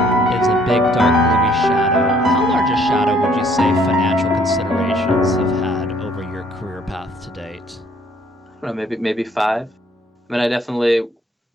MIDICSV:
0, 0, Header, 1, 2, 480
1, 0, Start_track
1, 0, Key_signature, 2, "minor"
1, 0, Tempo, 607287
1, 1779, Time_signature, 4, 2, 24, 8
1, 1779, Tempo, 665188
1, 2739, Tempo, 727273
1, 3219, Tempo, 763359
1, 6993, End_track
2, 0, Start_track
2, 0, Title_t, "Grand piano"
2, 0, Program_c, 0, 0
2, 0, Note_on_c, 0, 35, 70
2, 0, Note_on_c, 0, 78, 57
2, 0, Note_on_c, 0, 83, 85
2, 22, Control_c, 0, 64, 127
2, 91, Note_off_c, 0, 83, 0
2, 91, Note_on_c, 0, 83, 59
2, 162, Note_off_c, 0, 78, 0
2, 206, Note_on_c, 0, 78, 59
2, 281, Note_off_c, 0, 83, 0
2, 325, Note_on_c, 0, 66, 57
2, 399, Note_off_c, 0, 78, 0
2, 437, Note_on_c, 0, 78, 57
2, 518, Note_off_c, 0, 66, 0
2, 549, Note_on_c, 0, 74, 58
2, 550, Note_on_c, 0, 59, 55
2, 633, Note_off_c, 0, 78, 0
2, 668, Note_on_c, 0, 78, 59
2, 748, Note_off_c, 0, 74, 0
2, 749, Note_off_c, 0, 59, 0
2, 770, Note_off_c, 0, 35, 0
2, 787, Note_on_c, 0, 40, 76
2, 788, Note_on_c, 0, 83, 85
2, 796, Note_off_c, 0, 78, 0
2, 821, Control_c, 0, 64, 0
2, 905, Note_on_c, 0, 79, 61
2, 965, Control_c, 0, 64, 127
2, 988, Note_off_c, 0, 83, 0
2, 1035, Note_on_c, 0, 83, 59
2, 1108, Note_off_c, 0, 79, 0
2, 1164, Note_on_c, 0, 79, 60
2, 1234, Note_off_c, 0, 83, 0
2, 1291, Note_on_c, 0, 67, 61
2, 1359, Note_off_c, 0, 79, 0
2, 1401, Note_on_c, 0, 79, 58
2, 1484, Note_off_c, 0, 67, 0
2, 1536, Note_on_c, 0, 59, 57
2, 1536, Note_on_c, 0, 76, 64
2, 1601, Note_off_c, 0, 79, 0
2, 1653, Note_on_c, 0, 79, 60
2, 1732, Note_off_c, 0, 59, 0
2, 1732, Note_off_c, 0, 76, 0
2, 1741, Note_off_c, 0, 40, 0
2, 1778, Note_on_c, 0, 83, 86
2, 1779, Note_off_c, 0, 79, 0
2, 1782, Note_on_c, 0, 41, 67
2, 1796, Control_c, 0, 64, 0
2, 1894, Note_on_c, 0, 80, 61
2, 1927, Control_c, 0, 64, 127
2, 1964, Note_off_c, 0, 83, 0
2, 2022, Note_on_c, 0, 83, 62
2, 2082, Note_off_c, 0, 80, 0
2, 2128, Note_on_c, 0, 80, 63
2, 2206, Note_off_c, 0, 83, 0
2, 2240, Note_on_c, 0, 68, 58
2, 2320, Note_off_c, 0, 80, 0
2, 2368, Note_on_c, 0, 80, 55
2, 2438, Note_off_c, 0, 68, 0
2, 2488, Note_on_c, 0, 73, 52
2, 2489, Note_on_c, 0, 59, 49
2, 2564, Note_off_c, 0, 80, 0
2, 2613, Note_on_c, 0, 80, 49
2, 2687, Note_off_c, 0, 73, 0
2, 2688, Note_off_c, 0, 59, 0
2, 2711, Note_off_c, 0, 41, 0
2, 2739, Note_off_c, 0, 80, 0
2, 2741, Note_on_c, 0, 42, 65
2, 2742, Note_on_c, 0, 82, 71
2, 2755, Control_c, 0, 64, 0
2, 2859, Note_on_c, 0, 76, 59
2, 2866, Control_c, 0, 64, 127
2, 2928, Note_off_c, 0, 82, 0
2, 2971, Note_on_c, 0, 82, 54
2, 3048, Note_off_c, 0, 76, 0
2, 3090, Note_on_c, 0, 76, 57
2, 3168, Note_off_c, 0, 82, 0
2, 3216, Note_on_c, 0, 64, 55
2, 3289, Note_off_c, 0, 76, 0
2, 3338, Note_on_c, 0, 76, 50
2, 3412, Note_off_c, 0, 64, 0
2, 3468, Note_on_c, 0, 73, 48
2, 3471, Note_on_c, 0, 58, 46
2, 3537, Note_off_c, 0, 76, 0
2, 3590, Note_on_c, 0, 76, 52
2, 3662, Note_off_c, 0, 73, 0
2, 3663, Note_off_c, 0, 58, 0
2, 3683, Note_off_c, 0, 42, 0
2, 3707, Note_on_c, 0, 54, 39
2, 3708, Note_off_c, 0, 76, 0
2, 3708, Note_on_c, 0, 35, 51
2, 3708, Note_on_c, 0, 42, 41
2, 3708, Note_on_c, 0, 59, 37
2, 3711, Note_on_c, 0, 62, 40
2, 3715, Note_on_c, 0, 66, 42
2, 3721, Control_c, 0, 64, 0
2, 3872, Control_c, 0, 64, 127
2, 6306, Note_off_c, 0, 35, 0
2, 6306, Note_off_c, 0, 54, 0
2, 6307, Note_off_c, 0, 42, 0
2, 6307, Note_off_c, 0, 59, 0
2, 6309, Note_off_c, 0, 62, 0
2, 6313, Note_off_c, 0, 66, 0
2, 6993, End_track
0, 0, End_of_file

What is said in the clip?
is a big, dark, gloomy shadow, how large a shadow would you say financial considerations have had over your career path to date? I don't know, maybe maybe five. I mean, I definitely,